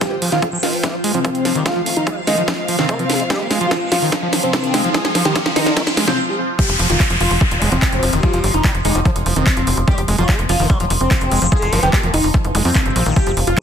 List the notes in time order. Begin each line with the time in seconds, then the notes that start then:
Already playing: F4 C5 G5
0.01 F3 G4, kick, snare, closed hi-hat, riser
0.22 F3, open hi-hat
0.32 D#3 F4, snare
0.42 F3, kick, closed hi-hat
0.53 F3
0.63 F4, snare, open hi-hat
0.73 open hi-hat
0.83 G3, kick, snare, closed hi-hat
1.04 G#3, open hi-hat
1.10 F5
1.14 F3 C4, closed hi-hat
1.25 F3, kick, closed hi-hat
1.35 closed hi-hat
1.45 F3, snare, open hi-hat
1.55 D#3, closed hi-hat
1.66 F4, kick, snare, closed hi-hat
1.76 F3
1.86 C4, open hi-hat
1.97 D#4, closed hi-hat
2.07 G3 D#4, kick, closed hi-hat
2.27 G#3 D#4, snare, open hi-hat
2.38 F3, closed hi-hat
2.48 F3, kick, snare, closed hi-hat
2.68 F3, open hi-hat
2.79 D#3 C4, snare, closed hi-hat
2.89 kick, closed hi-hat
2.99 F3, closed hi-hat
3.10 snare, open hi-hat
3.20 closed hi-hat
3.30 G3 G4, kick, snare, closed hi-hat
3.51 G#3, snare, open hi-hat
3.61 F3 F4, closed hi-hat
3.71 F3, kick, snare, closed hi-hat
3.92 F3 F4, snare, open hi-hat
4.02 D#3, open hi-hat
4.12 kick, snare, closed hi-hat
4.23 F3
4.33 snare, open hi-hat
4.43 C4, closed hi-hat
4.53 G3, kick, snare, closed hi-hat
4.64 closed hi-hat
4.74 G#3, snare, open hi-hat
4.84 F3, closed hi-hat
4.94 F3 G#4, kick, snare, closed hi-hat
5.05 snare, closed hi-hat
5.15 F3 C4, snare, open hi-hat
5.25 D#3 G4, snare, closed hi-hat
5.36 kick, snare, closed hi-hat
5.46 F3, snare
5.56 D#4, snare, open hi-hat
5.66 snare, closed hi-hat
5.77 G3, kick, snare, closed hi-hat
5.87 snare
5.97 G#3, snare, open hi-hat
6.07 F3 C4, snare, closed hi-hat
6.59 F3 G4, kick, closed hi-hat, crash, downlifter
6.69 F1, closed hi-hat
6.79 F1 F3, open hi-hat
6.90 F1 D#3 F4, closed hi-hat
7.00 F3, kick, clap, closed hi-hat
7.10 F1 F3, closed hi-hat
7.21 F1 F4, open hi-hat
7.31 F1, open hi-hat
7.41 G3, kick
7.51 D#1, closed hi-hat
7.62 F1 G#3, open hi-hat
7.72 F1 F3 C4, closed hi-hat
7.82 F3, kick, clap, closed hi-hat
7.92 F1, closed hi-hat
8.03 F1 F3, open hi-hat
8.13 F1 D#3, closed hi-hat
8.23 F3 F4, kick, closed hi-hat
8.34 F1 F3, closed hi-hat
8.44 G1 C4, open hi-hat
8.54 F1 D#4, closed hi-hat
8.64 G3, kick, clap, closed hi-hat
8.75 F1, closed hi-hat
8.85 F1 G#3 D#4, open hi-hat
8.95 F1 F3, closed hi-hat
9.05 F3, kick, closed hi-hat
9.16 F1, closed hi-hat
9.26 F1 F3, open hi-hat
9.36 F1 D#3 C4, closed hi-hat
9.47 F3, kick, clap, closed hi-hat
9.57 F1 F3, closed hi-hat
9.67 F1, open hi-hat
9.77 F1, closed hi-hat
9.88 G3 G4, kick, closed hi-hat
9.98 F1, closed hi-hat
10.08 F1 G#3, open hi-hat
10.18 F1 F3 F4, closed hi-hat
10.29 F3, kick, clap, closed hi-hat
10.39 F1, closed hi-hat
10.49 F1 F3 F4, open hi-hat
10.60 F1 D#3, open hi-hat
10.70 F3, kick
10.80 D#1 F3, closed hi-hat
10.90 F1, open hi-hat
11.01 F1 C4, closed hi-hat
11.11 G3, kick, clap, closed hi-hat
11.21 F1, closed hi-hat
11.31 F1 G#3, open hi-hat
11.42 F1 F3, closed hi-hat
11.52 F3 G#4, kick, closed hi-hat
11.62 F1, closed hi-hat
11.73 G1 F3 C4, open hi-hat
11.83 F1 D#3 G4, closed hi-hat
11.93 F3, kick, clap, closed hi-hat
12.03 F1 F3, closed hi-hat
12.14 F1 D#4, open hi-hat
12.24 F1, open hi-hat
12.34 G3, kick, closed hi-hat
12.44 F1, closed hi-hat
12.55 F1 G#3, open hi-hat, zap
12.65 F2 F3 C4, open hi-hat
12.75 F3, kick, clap, closed hi-hat
12.86 G1, closed hi-hat
12.96 A#1 F3, open hi-hat
13.06 A#1 D#3, closed hi-hat
13.16 F3 G4, kick, closed hi-hat
13.27 F1 F3, closed hi-hat
13.37 F1, open hi-hat
13.47 F1 F4, closed hi-hat